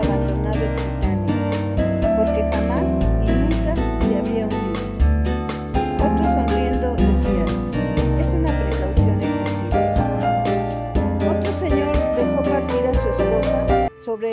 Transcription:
<<
  \new Staff \with { instrumentName = "Grand piano" } { \time 4/4 \key c \minor \tempo 4 = 121 r2. r8 ees''8 | e''8 d''4. r2 | r2. r8 g''8 | aes''8 f''4. r2 |
r2. r8 f''8 | g''8 f''4. r4. d''8 | ees''8 d''8 des''8 ces''8 c''8 d''8 ees''8 f''8 | }
  \new Staff \with { instrumentName = "Grand piano" } { \time 4/4 \key c \minor <ees bes d'>8 r2 <ees bes d'>8 r4 | r4. <e fis c'>8 r2 | <a b>8 r2. r8 | <f aes c'>8 r4. <f g ces'>2 |
<ees bes d'>2 <ees bes d'>8 r4. | <aes c' d'>2 <g aes c' d'>8 r4. | r8 <f g c' d'>2 <f g c' d'>8 r4 | }
  \new Staff \with { instrumentName = "Nylon-string guitar" } { \time 4/4 \key c \minor << { <ees bes d'>4 <ees bes d'>4 r8 <ees bes d'>4 <ges c' fes'>8~ | <ges c' fes'>4 <fis c' e'>4 r8 <fis c' e'>4 <ces' fis' a'>8~ | <ces' fis' a'>4 <b fis' a'>4. <b fis' a'>4 <c' f' aes'>8~ | <c' f' aes'>4 <c' f' aes'>4 <g ces' f'>8 <g ces' f'>4 <ees bes d'>8~ |
<ees bes d'>4 <ees bes d'>4. <ees bes d'>4 <aes d' g'>8~ | <aes d' g'>4 <aes d' g'>4. <aes d' g'>4 <c' d' g'>8~ | <c' d' g'>4 <c' d' g'>4 r8 <c' d' g'>4 <c' d' g'>8 | } \\ { c2 g,2 | d2 a,2 | g2 d2 | d2 des2 |
c2 g,2 | bes,2 f,2 | ees2 bes,2 | } >> }
  \new Staff \with { instrumentName = "Upright bass" } { \clef bass \time 4/4 \key c \minor c,2 g,2 | d,2 a,,2 | g,,2 d,2 | d,2 des,8 aes,,8 bes,,8 ces,8 |
c,2 g,2 | bes,,2 f,2 | ees,2 bes,,2 | }
  \new DrumStaff \with { instrumentName = "Drums" } \drummode { \time 4/4 <hh bd ss>8 hh8 hh8 <hh ss>8 <hh bd>8 hh8 <hh ss>8 <hh bd>8 | <hh bd>8 hh8 <hh ss>8 hh8 <hh bd>8 hh8 <hh ss>8 <hh bd>8 | <hh bd ss>8 hh8 hh8 <hh ss>8 <hh bd>8 hh8 <hh ss>8 <hh bd>8 | <hh bd>8 hh8 <hh ss>8 <hh bd>8 <hh bd>8 hh8 <hh ss>8 hh8 |
<hh bd ss>8 hh8 hh8 <hh ss>8 <hh bd>8 hh8 <hh ss>8 <hh bd>8 | <hh bd>8 hh8 <hh ss>8 hh8 <hh bd>8 hh8 <hh ss>8 <hh bd>8 | <hh bd ss>8 hh8 hh8 <hh ss>8 <hh bd>8 hh8 <hh ss>8 <hh bd>8 | }
>>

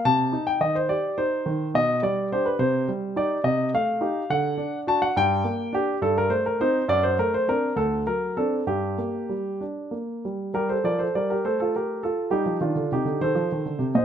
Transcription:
<<
  \new Staff \with { instrumentName = "Grand piano" } { \time 6/8 \key c \dorian \tempo 4. = 69 a''8. g''16 ees''16 c''16 d''8 c''4 | ees''8 d''8 c''16 b'16 c''8 r8 d''8 | \key g \minor ees''8 f''4 fis''4 a''16 fis''16 | g''4 g'8 a'16 bes'16 c''16 bes'16 c''8 |
d''16 c''16 bes'16 c''16 bes'8 a'8 bes'8 a'8 | g'4. r4. | <g' bes'>16 <a' c''>16 <bes' d''>16 <a' c''>16 <bes' d''>16 <g' bes'>16 <a' c''>16 <f' a'>16 <g' bes'>8 <f' a'>8 | <ees' g'>8 <d' f'>8 <ees' g'>8 <a' c''>4~ <a' c''>16 <c'' ees''>16 | }
  \new Staff \with { instrumentName = "Grand piano" } { \clef bass \time 6/8 \key c \dorian c8 ees'8 ees8 g'8 ees'8 ees8 | b,8 g8 <d' g'>8 c8 g8 <ees' g'>8 | \key g \minor c8 a8 <ees' g'>8 d8 d'8 <d' fis'>8 | g,8 bes8 d'8 g,8 a8 <c' ees'>8 |
fis,8 a8 <c' d'>8 d,8 fis8 <c' d'>8 | g,8 bes8 g8 d'8 bes8 g8 | g8 f8 g8 a4. | g16 f16 ees16 d16 c16 d16 ees16 f16 ees16 d16 c16 bes,16 | }
>>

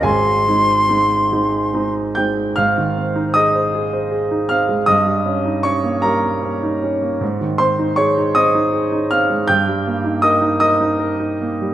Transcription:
<<
  \new Staff \with { instrumentName = "Flute" } { \time 6/8 \key aes \major \tempo 4. = 52 c'''2~ c'''16 r8. | r2. | r2. | r2. |
r2. | }
  \new Staff \with { instrumentName = "Grand piano" } { \time 6/8 \key aes \major << { <aes' aes''>2~ <aes' aes''>8 <g'' g'''>8 | <f'' f'''>4 <ees'' ees'''>4. <f'' f'''>8 | <ees'' ees'''>4 <des'' des'''>8 <bes' bes''>4 r8 | r8 <c'' c'''>8 <des'' des'''>8 <ees'' ees'''>4 <f'' f'''>8 |
<g'' g'''>4 <ees'' ees'''>8 <ees'' ees'''>4. | } \\ { <aes,, aes,>8 <aes c' ees'>8 <aes c' ees'>8 <aes c' ees'>8 <aes c' ees'>8 <aes c' ees'>8 | aes,16 ees16 c'16 ees'16 aes'16 c''16 aes'16 c''16 aes'16 ees'16 c'16 aes16 | g,16 g16 des'16 ees'16 des'16 bes16 g16 bes16 des'16 ees'16 des'16 bes16 | aes,16 ees16 c'16 ees'16 aes'16 ees'16 c'16 ees'16 aes'16 ees'16 c'16 aes16 |
g,16 g16 bes16 ees'16 bes'16 ees'16 bes'16 ees'16 bes'16 ees'16 bes16 g16 | } >> }
>>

